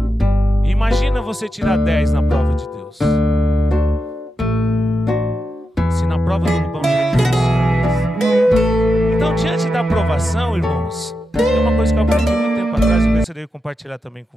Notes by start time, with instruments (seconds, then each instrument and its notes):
Already playing: upright bass A1
0.20 upright bass G1, nylon-string guitar G3
0.91 nylon-string guitar F4 G4 B4
1.61 upright bass D2, nylon-string guitar D3
2.31 nylon-string guitar F4 G4 B4
3.00 upright bass D2, nylon-string guitar D3
3.71 nylon-string guitar D4 F#4 C5
4.39 upright bass A1, nylon-string guitar A3
5.07 nylon-string guitar D4 F#4 C5
5.77 upright bass E2, nylon-string guitar E3
6.45 cello E3, nylon-string guitar E4 G#4 D5, twelve-string acoustic guitar G#4
6.80 cello C#3
6.84 twelve-string acoustic guitar E4
7.13 upright bass B1, nylon-string guitar B2, cello E3
7.19 cello D3, twelve-string acoustic guitar G#4
7.25 cello E3, twelve-string acoustic guitar F#4
7.33 twelve-string acoustic guitar G#4
7.83 nylon-string guitar D4 E4 G#4
8.18 cello G#3, twelve-string acoustic guitar B4
8.51 upright bass A1, cello E3, nylon-string guitar A3
8.56 twelve-string acoustic guitar A4
9.21 nylon-string guitar G4 A4 C#5
9.90 upright bass E2, nylon-string guitar E3
10.62 nylon-string guitar G4 A4 C#5
11.34 upright bass D2, nylon-string guitar D3, cello A3
11.39 twelve-string acoustic guitar C5
12.07 cello A3, nylon-string guitar D4 F4 A4
12.11 cello C4, twelve-string acoustic guitar D5
12.19 twelve-string acoustic guitar E5
12.23 cello A#3, twelve-string acoustic guitar D5
12.77 upright bass A1, cello A3, nylon-string guitar A3
12.82 twelve-string acoustic guitar D5